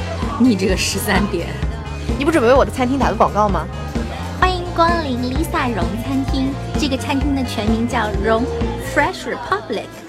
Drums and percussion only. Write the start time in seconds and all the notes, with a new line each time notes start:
0.00 open hi-hat, tambourine
0.22 kick, snare, hi-hat pedal, open hi-hat, tambourine
0.46 hi-hat pedal, open hi-hat, tambourine
0.69 kick, closed hi-hat, tambourine
0.92 open hi-hat, tambourine
1.15 kick, snare, closed hi-hat, tambourine
1.39 open hi-hat, tambourine
1.62 kick, closed hi-hat, tambourine
1.86 open hi-hat, tambourine
2.09 kick, snare, closed hi-hat, tambourine
2.32 open hi-hat, tambourine
2.55 kick, closed hi-hat, tambourine
2.79 open hi-hat, tambourine
3.02 kick, snare, closed hi-hat, tambourine
3.25 open hi-hat
3.48 kick, closed hi-hat, tambourine
3.73 open hi-hat, tambourine
3.95 kick, snare, closed hi-hat, tambourine
4.19 open hi-hat, tambourine
4.42 kick, closed hi-hat, tambourine
4.65 open hi-hat, tambourine
4.88 kick, snare, closed hi-hat, tambourine
5.12 open hi-hat, tambourine
5.35 kick, closed hi-hat, tambourine
5.59 open hi-hat, tambourine
5.82 kick, snare, closed hi-hat, tambourine
6.05 open hi-hat, tambourine
6.28 kick, closed hi-hat, tambourine
6.51 open hi-hat, tambourine
6.74 kick, snare, closed hi-hat, tambourine
6.98 open hi-hat, tambourine
7.21 kick, closed hi-hat, tambourine
7.45 open hi-hat, tambourine
7.67 kick, snare, closed hi-hat, tambourine
7.91 open hi-hat, tambourine
8.14 kick, closed hi-hat
8.38 open hi-hat
8.61 kick, snare, closed hi-hat
8.84 open hi-hat